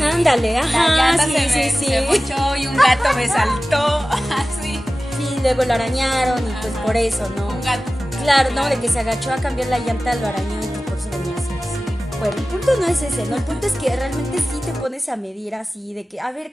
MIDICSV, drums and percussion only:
0, 0, Header, 1, 2, 480
1, 0, Start_track
1, 0, Key_signature, -5, "minor"
1, 0, Tempo, 500000
1, 837, Time_signature, 4, 2, 24, 8
1, 14261, End_track
2, 0, Start_track
2, 0, Title_t, "Drums"
2, 106, Note_on_c, 9, 70, 92
2, 115, Note_on_c, 9, 46, 108
2, 202, Note_off_c, 9, 70, 0
2, 211, Note_off_c, 9, 46, 0
2, 233, Note_on_c, 9, 70, 41
2, 237, Note_on_c, 9, 42, 56
2, 329, Note_off_c, 9, 70, 0
2, 333, Note_off_c, 9, 42, 0
2, 356, Note_on_c, 9, 38, 125
2, 356, Note_on_c, 9, 42, 59
2, 357, Note_on_c, 9, 36, 125
2, 360, Note_on_c, 9, 70, 52
2, 452, Note_off_c, 9, 38, 0
2, 452, Note_off_c, 9, 42, 0
2, 453, Note_off_c, 9, 36, 0
2, 456, Note_off_c, 9, 70, 0
2, 474, Note_on_c, 9, 70, 28
2, 477, Note_on_c, 9, 42, 58
2, 570, Note_off_c, 9, 70, 0
2, 573, Note_off_c, 9, 42, 0
2, 595, Note_on_c, 9, 70, 92
2, 596, Note_on_c, 9, 46, 110
2, 691, Note_off_c, 9, 70, 0
2, 692, Note_off_c, 9, 46, 0
2, 717, Note_on_c, 9, 42, 55
2, 718, Note_on_c, 9, 70, 40
2, 813, Note_off_c, 9, 42, 0
2, 814, Note_off_c, 9, 70, 0
2, 836, Note_on_c, 9, 42, 58
2, 836, Note_on_c, 9, 45, 82
2, 837, Note_on_c, 9, 36, 122
2, 837, Note_on_c, 9, 70, 55
2, 932, Note_off_c, 9, 42, 0
2, 932, Note_off_c, 9, 45, 0
2, 933, Note_off_c, 9, 36, 0
2, 933, Note_off_c, 9, 70, 0
2, 951, Note_on_c, 9, 70, 28
2, 957, Note_on_c, 9, 42, 57
2, 1047, Note_off_c, 9, 70, 0
2, 1053, Note_off_c, 9, 42, 0
2, 1076, Note_on_c, 9, 46, 114
2, 1081, Note_on_c, 9, 70, 95
2, 1172, Note_off_c, 9, 46, 0
2, 1177, Note_off_c, 9, 70, 0
2, 1197, Note_on_c, 9, 42, 55
2, 1199, Note_on_c, 9, 70, 39
2, 1293, Note_off_c, 9, 42, 0
2, 1295, Note_off_c, 9, 70, 0
2, 1314, Note_on_c, 9, 70, 58
2, 1315, Note_on_c, 9, 42, 56
2, 1317, Note_on_c, 9, 36, 127
2, 1410, Note_off_c, 9, 70, 0
2, 1411, Note_off_c, 9, 42, 0
2, 1413, Note_off_c, 9, 36, 0
2, 1436, Note_on_c, 9, 42, 56
2, 1436, Note_on_c, 9, 70, 27
2, 1532, Note_off_c, 9, 42, 0
2, 1532, Note_off_c, 9, 70, 0
2, 1555, Note_on_c, 9, 46, 111
2, 1561, Note_on_c, 9, 70, 103
2, 1651, Note_off_c, 9, 46, 0
2, 1657, Note_off_c, 9, 70, 0
2, 1676, Note_on_c, 9, 42, 53
2, 1678, Note_on_c, 9, 70, 40
2, 1772, Note_off_c, 9, 42, 0
2, 1774, Note_off_c, 9, 70, 0
2, 1792, Note_on_c, 9, 70, 58
2, 1795, Note_on_c, 9, 42, 54
2, 1797, Note_on_c, 9, 36, 124
2, 1888, Note_off_c, 9, 70, 0
2, 1891, Note_off_c, 9, 42, 0
2, 1893, Note_off_c, 9, 36, 0
2, 1916, Note_on_c, 9, 42, 54
2, 1918, Note_on_c, 9, 70, 27
2, 2012, Note_off_c, 9, 42, 0
2, 2014, Note_off_c, 9, 70, 0
2, 2036, Note_on_c, 9, 46, 113
2, 2037, Note_on_c, 9, 70, 89
2, 2132, Note_off_c, 9, 46, 0
2, 2133, Note_off_c, 9, 70, 0
2, 2153, Note_on_c, 9, 70, 41
2, 2157, Note_on_c, 9, 42, 55
2, 2249, Note_off_c, 9, 70, 0
2, 2253, Note_off_c, 9, 42, 0
2, 2274, Note_on_c, 9, 70, 58
2, 2276, Note_on_c, 9, 38, 124
2, 2276, Note_on_c, 9, 42, 56
2, 2277, Note_on_c, 9, 36, 123
2, 2370, Note_off_c, 9, 70, 0
2, 2372, Note_off_c, 9, 38, 0
2, 2372, Note_off_c, 9, 42, 0
2, 2373, Note_off_c, 9, 36, 0
2, 2397, Note_on_c, 9, 42, 56
2, 2400, Note_on_c, 9, 70, 26
2, 2493, Note_off_c, 9, 42, 0
2, 2496, Note_off_c, 9, 70, 0
2, 2515, Note_on_c, 9, 46, 108
2, 2519, Note_on_c, 9, 70, 92
2, 2611, Note_off_c, 9, 46, 0
2, 2615, Note_off_c, 9, 70, 0
2, 2637, Note_on_c, 9, 42, 54
2, 2641, Note_on_c, 9, 70, 43
2, 2733, Note_off_c, 9, 42, 0
2, 2737, Note_off_c, 9, 70, 0
2, 2756, Note_on_c, 9, 42, 56
2, 2756, Note_on_c, 9, 45, 81
2, 2757, Note_on_c, 9, 36, 122
2, 2763, Note_on_c, 9, 70, 53
2, 2852, Note_off_c, 9, 42, 0
2, 2852, Note_off_c, 9, 45, 0
2, 2853, Note_off_c, 9, 36, 0
2, 2859, Note_off_c, 9, 70, 0
2, 2875, Note_on_c, 9, 70, 27
2, 2877, Note_on_c, 9, 42, 54
2, 2971, Note_off_c, 9, 70, 0
2, 2973, Note_off_c, 9, 42, 0
2, 2996, Note_on_c, 9, 46, 107
2, 2997, Note_on_c, 9, 70, 96
2, 3092, Note_off_c, 9, 46, 0
2, 3093, Note_off_c, 9, 70, 0
2, 3116, Note_on_c, 9, 70, 44
2, 3117, Note_on_c, 9, 42, 53
2, 3212, Note_off_c, 9, 70, 0
2, 3213, Note_off_c, 9, 42, 0
2, 3236, Note_on_c, 9, 42, 54
2, 3237, Note_on_c, 9, 36, 124
2, 3239, Note_on_c, 9, 70, 60
2, 3332, Note_off_c, 9, 42, 0
2, 3333, Note_off_c, 9, 36, 0
2, 3335, Note_off_c, 9, 70, 0
2, 3357, Note_on_c, 9, 42, 55
2, 3357, Note_on_c, 9, 45, 85
2, 3359, Note_on_c, 9, 70, 27
2, 3453, Note_off_c, 9, 42, 0
2, 3453, Note_off_c, 9, 45, 0
2, 3455, Note_off_c, 9, 70, 0
2, 3476, Note_on_c, 9, 46, 110
2, 3477, Note_on_c, 9, 70, 96
2, 3572, Note_off_c, 9, 46, 0
2, 3573, Note_off_c, 9, 70, 0
2, 3596, Note_on_c, 9, 70, 41
2, 3597, Note_on_c, 9, 42, 52
2, 3692, Note_off_c, 9, 70, 0
2, 3693, Note_off_c, 9, 42, 0
2, 3716, Note_on_c, 9, 42, 53
2, 3717, Note_on_c, 9, 36, 121
2, 3720, Note_on_c, 9, 70, 50
2, 3812, Note_off_c, 9, 42, 0
2, 3813, Note_off_c, 9, 36, 0
2, 3816, Note_off_c, 9, 70, 0
2, 3837, Note_on_c, 9, 42, 53
2, 3837, Note_on_c, 9, 45, 93
2, 3838, Note_on_c, 9, 70, 29
2, 3933, Note_off_c, 9, 42, 0
2, 3933, Note_off_c, 9, 45, 0
2, 3934, Note_off_c, 9, 70, 0
2, 3953, Note_on_c, 9, 70, 103
2, 3956, Note_on_c, 9, 46, 112
2, 4049, Note_off_c, 9, 70, 0
2, 4052, Note_off_c, 9, 46, 0
2, 4076, Note_on_c, 9, 42, 54
2, 4080, Note_on_c, 9, 70, 39
2, 4172, Note_off_c, 9, 42, 0
2, 4176, Note_off_c, 9, 70, 0
2, 4189, Note_on_c, 9, 70, 49
2, 4196, Note_on_c, 9, 38, 118
2, 4196, Note_on_c, 9, 42, 53
2, 4197, Note_on_c, 9, 36, 127
2, 4285, Note_off_c, 9, 70, 0
2, 4292, Note_off_c, 9, 38, 0
2, 4292, Note_off_c, 9, 42, 0
2, 4293, Note_off_c, 9, 36, 0
2, 4309, Note_on_c, 9, 70, 29
2, 4316, Note_on_c, 9, 42, 53
2, 4405, Note_off_c, 9, 70, 0
2, 4412, Note_off_c, 9, 42, 0
2, 4435, Note_on_c, 9, 46, 108
2, 4436, Note_on_c, 9, 70, 89
2, 4531, Note_off_c, 9, 46, 0
2, 4532, Note_off_c, 9, 70, 0
2, 4556, Note_on_c, 9, 42, 53
2, 4561, Note_on_c, 9, 70, 40
2, 4652, Note_off_c, 9, 42, 0
2, 4657, Note_off_c, 9, 70, 0
2, 4672, Note_on_c, 9, 70, 55
2, 4676, Note_on_c, 9, 42, 55
2, 4676, Note_on_c, 9, 45, 85
2, 4677, Note_on_c, 9, 36, 118
2, 4768, Note_off_c, 9, 70, 0
2, 4772, Note_off_c, 9, 42, 0
2, 4772, Note_off_c, 9, 45, 0
2, 4773, Note_off_c, 9, 36, 0
2, 4797, Note_on_c, 9, 42, 53
2, 4800, Note_on_c, 9, 70, 26
2, 4893, Note_off_c, 9, 42, 0
2, 4896, Note_off_c, 9, 70, 0
2, 4914, Note_on_c, 9, 70, 86
2, 4916, Note_on_c, 9, 46, 106
2, 5010, Note_off_c, 9, 70, 0
2, 5012, Note_off_c, 9, 46, 0
2, 5033, Note_on_c, 9, 70, 38
2, 5037, Note_on_c, 9, 42, 54
2, 5129, Note_off_c, 9, 70, 0
2, 5133, Note_off_c, 9, 42, 0
2, 5155, Note_on_c, 9, 42, 54
2, 5157, Note_on_c, 9, 36, 120
2, 5158, Note_on_c, 9, 70, 52
2, 5251, Note_off_c, 9, 42, 0
2, 5253, Note_off_c, 9, 36, 0
2, 5254, Note_off_c, 9, 70, 0
2, 5273, Note_on_c, 9, 70, 26
2, 5276, Note_on_c, 9, 42, 53
2, 5369, Note_off_c, 9, 70, 0
2, 5372, Note_off_c, 9, 42, 0
2, 5385, Note_on_c, 9, 70, 94
2, 5395, Note_on_c, 9, 46, 106
2, 5481, Note_off_c, 9, 70, 0
2, 5491, Note_off_c, 9, 46, 0
2, 5516, Note_on_c, 9, 42, 54
2, 5518, Note_on_c, 9, 70, 37
2, 5612, Note_off_c, 9, 42, 0
2, 5614, Note_off_c, 9, 70, 0
2, 5635, Note_on_c, 9, 42, 55
2, 5637, Note_on_c, 9, 36, 115
2, 5637, Note_on_c, 9, 70, 49
2, 5731, Note_off_c, 9, 42, 0
2, 5733, Note_off_c, 9, 36, 0
2, 5733, Note_off_c, 9, 70, 0
2, 5755, Note_on_c, 9, 70, 29
2, 5756, Note_on_c, 9, 42, 54
2, 5851, Note_off_c, 9, 70, 0
2, 5852, Note_off_c, 9, 42, 0
2, 5872, Note_on_c, 9, 70, 95
2, 5875, Note_on_c, 9, 46, 109
2, 5968, Note_off_c, 9, 70, 0
2, 5971, Note_off_c, 9, 46, 0
2, 5997, Note_on_c, 9, 42, 55
2, 6001, Note_on_c, 9, 70, 42
2, 6093, Note_off_c, 9, 42, 0
2, 6097, Note_off_c, 9, 70, 0
2, 6115, Note_on_c, 9, 38, 116
2, 6115, Note_on_c, 9, 42, 54
2, 6116, Note_on_c, 9, 70, 54
2, 6117, Note_on_c, 9, 36, 121
2, 6211, Note_off_c, 9, 38, 0
2, 6211, Note_off_c, 9, 42, 0
2, 6212, Note_off_c, 9, 70, 0
2, 6213, Note_off_c, 9, 36, 0
2, 6237, Note_on_c, 9, 42, 55
2, 6245, Note_on_c, 9, 70, 25
2, 6333, Note_off_c, 9, 42, 0
2, 6341, Note_off_c, 9, 70, 0
2, 6354, Note_on_c, 9, 70, 88
2, 6355, Note_on_c, 9, 46, 108
2, 6450, Note_off_c, 9, 70, 0
2, 6451, Note_off_c, 9, 46, 0
2, 6477, Note_on_c, 9, 42, 54
2, 6477, Note_on_c, 9, 70, 41
2, 6573, Note_off_c, 9, 42, 0
2, 6573, Note_off_c, 9, 70, 0
2, 6596, Note_on_c, 9, 42, 58
2, 6596, Note_on_c, 9, 45, 87
2, 6597, Note_on_c, 9, 36, 112
2, 6599, Note_on_c, 9, 70, 51
2, 6692, Note_off_c, 9, 42, 0
2, 6692, Note_off_c, 9, 45, 0
2, 6693, Note_off_c, 9, 36, 0
2, 6695, Note_off_c, 9, 70, 0
2, 6715, Note_on_c, 9, 70, 28
2, 6717, Note_on_c, 9, 42, 56
2, 6811, Note_off_c, 9, 70, 0
2, 6813, Note_off_c, 9, 42, 0
2, 6827, Note_on_c, 9, 70, 97
2, 6836, Note_on_c, 9, 46, 103
2, 6923, Note_off_c, 9, 70, 0
2, 6932, Note_off_c, 9, 46, 0
2, 6957, Note_on_c, 9, 42, 58
2, 6957, Note_on_c, 9, 70, 36
2, 7053, Note_off_c, 9, 42, 0
2, 7053, Note_off_c, 9, 70, 0
2, 7073, Note_on_c, 9, 70, 55
2, 7077, Note_on_c, 9, 36, 117
2, 7077, Note_on_c, 9, 42, 57
2, 7169, Note_off_c, 9, 70, 0
2, 7173, Note_off_c, 9, 36, 0
2, 7173, Note_off_c, 9, 42, 0
2, 7197, Note_on_c, 9, 42, 55
2, 7197, Note_on_c, 9, 45, 87
2, 7199, Note_on_c, 9, 70, 27
2, 7293, Note_off_c, 9, 42, 0
2, 7293, Note_off_c, 9, 45, 0
2, 7295, Note_off_c, 9, 70, 0
2, 7316, Note_on_c, 9, 46, 100
2, 7317, Note_on_c, 9, 70, 91
2, 7412, Note_off_c, 9, 46, 0
2, 7413, Note_off_c, 9, 70, 0
2, 7437, Note_on_c, 9, 42, 55
2, 7437, Note_on_c, 9, 70, 37
2, 7533, Note_off_c, 9, 42, 0
2, 7533, Note_off_c, 9, 70, 0
2, 7551, Note_on_c, 9, 70, 49
2, 7557, Note_on_c, 9, 36, 114
2, 7557, Note_on_c, 9, 42, 55
2, 7647, Note_off_c, 9, 70, 0
2, 7653, Note_off_c, 9, 36, 0
2, 7653, Note_off_c, 9, 42, 0
2, 7678, Note_on_c, 9, 42, 55
2, 7678, Note_on_c, 9, 45, 100
2, 7684, Note_on_c, 9, 70, 28
2, 7774, Note_off_c, 9, 42, 0
2, 7774, Note_off_c, 9, 45, 0
2, 7780, Note_off_c, 9, 70, 0
2, 7796, Note_on_c, 9, 70, 97
2, 7797, Note_on_c, 9, 46, 105
2, 7892, Note_off_c, 9, 70, 0
2, 7893, Note_off_c, 9, 46, 0
2, 7918, Note_on_c, 9, 42, 55
2, 7918, Note_on_c, 9, 70, 43
2, 8014, Note_off_c, 9, 42, 0
2, 8014, Note_off_c, 9, 70, 0
2, 8037, Note_on_c, 9, 36, 117
2, 8037, Note_on_c, 9, 38, 115
2, 8037, Note_on_c, 9, 42, 58
2, 8039, Note_on_c, 9, 70, 48
2, 8133, Note_off_c, 9, 36, 0
2, 8133, Note_off_c, 9, 38, 0
2, 8133, Note_off_c, 9, 42, 0
2, 8135, Note_off_c, 9, 70, 0
2, 8150, Note_on_c, 9, 70, 27
2, 8158, Note_on_c, 9, 42, 57
2, 8246, Note_off_c, 9, 70, 0
2, 8254, Note_off_c, 9, 42, 0
2, 8277, Note_on_c, 9, 46, 101
2, 8281, Note_on_c, 9, 70, 89
2, 8373, Note_off_c, 9, 46, 0
2, 8377, Note_off_c, 9, 70, 0
2, 8396, Note_on_c, 9, 70, 38
2, 8398, Note_on_c, 9, 42, 57
2, 8492, Note_off_c, 9, 70, 0
2, 8494, Note_off_c, 9, 42, 0
2, 8517, Note_on_c, 9, 36, 108
2, 8517, Note_on_c, 9, 42, 60
2, 8517, Note_on_c, 9, 45, 85
2, 8522, Note_on_c, 9, 70, 50
2, 8613, Note_off_c, 9, 36, 0
2, 8613, Note_off_c, 9, 42, 0
2, 8613, Note_off_c, 9, 45, 0
2, 8618, Note_off_c, 9, 70, 0
2, 8637, Note_on_c, 9, 70, 27
2, 8638, Note_on_c, 9, 42, 59
2, 8733, Note_off_c, 9, 70, 0
2, 8734, Note_off_c, 9, 42, 0
2, 8751, Note_on_c, 9, 70, 93
2, 8757, Note_on_c, 9, 46, 100
2, 8847, Note_off_c, 9, 70, 0
2, 8853, Note_off_c, 9, 46, 0
2, 8877, Note_on_c, 9, 70, 40
2, 8878, Note_on_c, 9, 42, 60
2, 8973, Note_off_c, 9, 70, 0
2, 8974, Note_off_c, 9, 42, 0
2, 8992, Note_on_c, 9, 70, 53
2, 8997, Note_on_c, 9, 36, 115
2, 8997, Note_on_c, 9, 42, 61
2, 9088, Note_off_c, 9, 70, 0
2, 9093, Note_off_c, 9, 36, 0
2, 9093, Note_off_c, 9, 42, 0
2, 9118, Note_on_c, 9, 42, 60
2, 9127, Note_on_c, 9, 70, 23
2, 9214, Note_off_c, 9, 42, 0
2, 9223, Note_off_c, 9, 70, 0
2, 9232, Note_on_c, 9, 70, 93
2, 9237, Note_on_c, 9, 46, 100
2, 9328, Note_off_c, 9, 70, 0
2, 9333, Note_off_c, 9, 46, 0
2, 9358, Note_on_c, 9, 42, 56
2, 9358, Note_on_c, 9, 70, 34
2, 9454, Note_off_c, 9, 42, 0
2, 9454, Note_off_c, 9, 70, 0
2, 9477, Note_on_c, 9, 36, 114
2, 9477, Note_on_c, 9, 42, 58
2, 9479, Note_on_c, 9, 70, 48
2, 9573, Note_off_c, 9, 36, 0
2, 9573, Note_off_c, 9, 42, 0
2, 9575, Note_off_c, 9, 70, 0
2, 9598, Note_on_c, 9, 42, 57
2, 9601, Note_on_c, 9, 70, 26
2, 9694, Note_off_c, 9, 42, 0
2, 9697, Note_off_c, 9, 70, 0
2, 9716, Note_on_c, 9, 70, 81
2, 9717, Note_on_c, 9, 46, 102
2, 9812, Note_off_c, 9, 70, 0
2, 9813, Note_off_c, 9, 46, 0
2, 9834, Note_on_c, 9, 70, 39
2, 9838, Note_on_c, 9, 42, 58
2, 9930, Note_off_c, 9, 70, 0
2, 9934, Note_off_c, 9, 42, 0
2, 9957, Note_on_c, 9, 36, 119
2, 9957, Note_on_c, 9, 38, 120
2, 9957, Note_on_c, 9, 42, 60
2, 9957, Note_on_c, 9, 70, 46
2, 10053, Note_off_c, 9, 36, 0
2, 10053, Note_off_c, 9, 38, 0
2, 10053, Note_off_c, 9, 42, 0
2, 10053, Note_off_c, 9, 70, 0
2, 10077, Note_on_c, 9, 42, 59
2, 10085, Note_on_c, 9, 70, 27
2, 10173, Note_off_c, 9, 42, 0
2, 10181, Note_off_c, 9, 70, 0
2, 10194, Note_on_c, 9, 70, 89
2, 10197, Note_on_c, 9, 46, 102
2, 10290, Note_off_c, 9, 70, 0
2, 10293, Note_off_c, 9, 46, 0
2, 10315, Note_on_c, 9, 70, 36
2, 10318, Note_on_c, 9, 42, 57
2, 10411, Note_off_c, 9, 70, 0
2, 10414, Note_off_c, 9, 42, 0
2, 10434, Note_on_c, 9, 70, 50
2, 10436, Note_on_c, 9, 42, 62
2, 10436, Note_on_c, 9, 45, 82
2, 10437, Note_on_c, 9, 36, 112
2, 10530, Note_off_c, 9, 70, 0
2, 10532, Note_off_c, 9, 42, 0
2, 10532, Note_off_c, 9, 45, 0
2, 10533, Note_off_c, 9, 36, 0
2, 10557, Note_on_c, 9, 42, 58
2, 10558, Note_on_c, 9, 70, 25
2, 10653, Note_off_c, 9, 42, 0
2, 10654, Note_off_c, 9, 70, 0
2, 10676, Note_on_c, 9, 46, 103
2, 10677, Note_on_c, 9, 70, 89
2, 10772, Note_off_c, 9, 46, 0
2, 10773, Note_off_c, 9, 70, 0
2, 10796, Note_on_c, 9, 70, 41
2, 10797, Note_on_c, 9, 42, 59
2, 10892, Note_off_c, 9, 70, 0
2, 10893, Note_off_c, 9, 42, 0
2, 10914, Note_on_c, 9, 70, 51
2, 10917, Note_on_c, 9, 36, 116
2, 10917, Note_on_c, 9, 42, 59
2, 11010, Note_off_c, 9, 70, 0
2, 11013, Note_off_c, 9, 36, 0
2, 11013, Note_off_c, 9, 42, 0
2, 11038, Note_on_c, 9, 42, 60
2, 11038, Note_on_c, 9, 45, 87
2, 11039, Note_on_c, 9, 70, 25
2, 11134, Note_off_c, 9, 42, 0
2, 11134, Note_off_c, 9, 45, 0
2, 11135, Note_off_c, 9, 70, 0
2, 11156, Note_on_c, 9, 46, 105
2, 11161, Note_on_c, 9, 70, 95
2, 11252, Note_off_c, 9, 46, 0
2, 11257, Note_off_c, 9, 70, 0
2, 11277, Note_on_c, 9, 42, 59
2, 11278, Note_on_c, 9, 70, 36
2, 11373, Note_off_c, 9, 42, 0
2, 11374, Note_off_c, 9, 70, 0
2, 11393, Note_on_c, 9, 70, 51
2, 11397, Note_on_c, 9, 36, 113
2, 11397, Note_on_c, 9, 42, 60
2, 11489, Note_off_c, 9, 70, 0
2, 11493, Note_off_c, 9, 36, 0
2, 11493, Note_off_c, 9, 42, 0
2, 11515, Note_on_c, 9, 70, 27
2, 11517, Note_on_c, 9, 45, 93
2, 11517, Note_on_c, 9, 46, 61
2, 11611, Note_off_c, 9, 70, 0
2, 11613, Note_off_c, 9, 45, 0
2, 11613, Note_off_c, 9, 46, 0
2, 11637, Note_on_c, 9, 46, 105
2, 11638, Note_on_c, 9, 70, 91
2, 11733, Note_off_c, 9, 46, 0
2, 11734, Note_off_c, 9, 70, 0
2, 11754, Note_on_c, 9, 70, 40
2, 11758, Note_on_c, 9, 42, 58
2, 11850, Note_off_c, 9, 70, 0
2, 11854, Note_off_c, 9, 42, 0
2, 11876, Note_on_c, 9, 70, 52
2, 11877, Note_on_c, 9, 36, 117
2, 11877, Note_on_c, 9, 38, 120
2, 11877, Note_on_c, 9, 42, 62
2, 11972, Note_off_c, 9, 70, 0
2, 11973, Note_off_c, 9, 36, 0
2, 11973, Note_off_c, 9, 38, 0
2, 11973, Note_off_c, 9, 42, 0
2, 11998, Note_on_c, 9, 42, 60
2, 11998, Note_on_c, 9, 70, 27
2, 12094, Note_off_c, 9, 42, 0
2, 12094, Note_off_c, 9, 70, 0
2, 12116, Note_on_c, 9, 70, 94
2, 12117, Note_on_c, 9, 46, 101
2, 12212, Note_off_c, 9, 70, 0
2, 12213, Note_off_c, 9, 46, 0
2, 12238, Note_on_c, 9, 42, 58
2, 12244, Note_on_c, 9, 70, 39
2, 12334, Note_off_c, 9, 42, 0
2, 12340, Note_off_c, 9, 70, 0
2, 12357, Note_on_c, 9, 36, 117
2, 12357, Note_on_c, 9, 42, 61
2, 12357, Note_on_c, 9, 45, 78
2, 12360, Note_on_c, 9, 70, 49
2, 12453, Note_off_c, 9, 36, 0
2, 12453, Note_off_c, 9, 42, 0
2, 12453, Note_off_c, 9, 45, 0
2, 12456, Note_off_c, 9, 70, 0
2, 12478, Note_on_c, 9, 42, 59
2, 12485, Note_on_c, 9, 70, 26
2, 12574, Note_off_c, 9, 42, 0
2, 12581, Note_off_c, 9, 70, 0
2, 12597, Note_on_c, 9, 46, 106
2, 12598, Note_on_c, 9, 70, 85
2, 12693, Note_off_c, 9, 46, 0
2, 12694, Note_off_c, 9, 70, 0
2, 12717, Note_on_c, 9, 70, 43
2, 12718, Note_on_c, 9, 42, 60
2, 12813, Note_off_c, 9, 70, 0
2, 12814, Note_off_c, 9, 42, 0
2, 12837, Note_on_c, 9, 36, 120
2, 12837, Note_on_c, 9, 42, 62
2, 12837, Note_on_c, 9, 70, 55
2, 12933, Note_off_c, 9, 36, 0
2, 12933, Note_off_c, 9, 42, 0
2, 12933, Note_off_c, 9, 70, 0
2, 12958, Note_on_c, 9, 42, 58
2, 12961, Note_on_c, 9, 70, 28
2, 13054, Note_off_c, 9, 42, 0
2, 13057, Note_off_c, 9, 70, 0
2, 13076, Note_on_c, 9, 46, 105
2, 13077, Note_on_c, 9, 70, 89
2, 13172, Note_off_c, 9, 46, 0
2, 13173, Note_off_c, 9, 70, 0
2, 13192, Note_on_c, 9, 70, 42
2, 13198, Note_on_c, 9, 42, 59
2, 13288, Note_off_c, 9, 70, 0
2, 13294, Note_off_c, 9, 42, 0
2, 13316, Note_on_c, 9, 42, 60
2, 13317, Note_on_c, 9, 36, 118
2, 13320, Note_on_c, 9, 70, 48
2, 13412, Note_off_c, 9, 42, 0
2, 13413, Note_off_c, 9, 36, 0
2, 13416, Note_off_c, 9, 70, 0
2, 13438, Note_on_c, 9, 42, 60
2, 13444, Note_on_c, 9, 70, 28
2, 13534, Note_off_c, 9, 42, 0
2, 13540, Note_off_c, 9, 70, 0
2, 13556, Note_on_c, 9, 46, 106
2, 13562, Note_on_c, 9, 70, 87
2, 13652, Note_off_c, 9, 46, 0
2, 13658, Note_off_c, 9, 70, 0
2, 13678, Note_on_c, 9, 42, 59
2, 13680, Note_on_c, 9, 70, 37
2, 13774, Note_off_c, 9, 42, 0
2, 13776, Note_off_c, 9, 70, 0
2, 13797, Note_on_c, 9, 36, 120
2, 13797, Note_on_c, 9, 38, 125
2, 13797, Note_on_c, 9, 42, 59
2, 13797, Note_on_c, 9, 70, 51
2, 13893, Note_off_c, 9, 36, 0
2, 13893, Note_off_c, 9, 38, 0
2, 13893, Note_off_c, 9, 42, 0
2, 13893, Note_off_c, 9, 70, 0
2, 13914, Note_on_c, 9, 70, 25
2, 13918, Note_on_c, 9, 42, 60
2, 14010, Note_off_c, 9, 70, 0
2, 14014, Note_off_c, 9, 42, 0
2, 14036, Note_on_c, 9, 46, 106
2, 14041, Note_on_c, 9, 70, 86
2, 14132, Note_off_c, 9, 46, 0
2, 14137, Note_off_c, 9, 70, 0
2, 14156, Note_on_c, 9, 70, 42
2, 14157, Note_on_c, 9, 42, 58
2, 14252, Note_off_c, 9, 70, 0
2, 14253, Note_off_c, 9, 42, 0
2, 14261, End_track
0, 0, End_of_file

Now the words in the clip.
Ándale, ajá, La llanta sí, se, me, sí, se sí. ponchó y un gato me saltó. Así. Sí, luego lo arañaron y pues por eso, ¿no? Fue un gato, fue un gato. Claro, no, de que se agachó a cambiar la llanta, lo arañó y pues por eso venía así. Sí. Bueno, el punto no es ese, ¿no? El punto es que realmente sí te pones a medir así, de que, a ver,